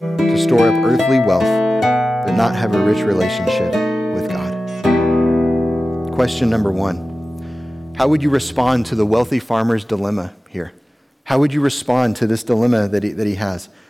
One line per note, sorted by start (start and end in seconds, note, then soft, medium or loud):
0.00 0.96 E3 soft
0.00 0.17 G3 soft
0.00 0.54 B4 medium
0.18 0.55 G3 soft
0.18 0.55 E4 soft
0.58 1.00 E4 soft
0.58 0.98 G5 medium
0.99 1.81 C3 soft
0.99 1.80 E5 medium
1.40 1.79 A3 soft
1.40 1.79 E4 soft
1.82 4.81 B2 soft
1.82 3.17 F#5 soft
2.28 3.02 F#3 soft
2.73 3.18 A3 soft
2.73 3.18 D#4 soft
3.21 3.73 A3 soft
3.21 3.47 E5 soft
3.47 3.72 C5 soft
3.73 4.25 A3 soft
3.73 4.25 D#4 soft
3.73 4.81 D#5 soft
4.29 4.84 F#3 soft
4.84 9.27 E2 soft
4.84 9.27 B2 soft
4.84 9.27 G3 soft
4.84 9.27 B3 soft
4.84 9.27 E4 soft
4.84 9.28 G4 soft
4.84 9.27 G5 soft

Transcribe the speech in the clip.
to store up earthly wealth, but not have a rich relationship with God. Question number one How would you respond to the wealthy farmer's dilemma here? How would you respond to this dilemma that he, that he has?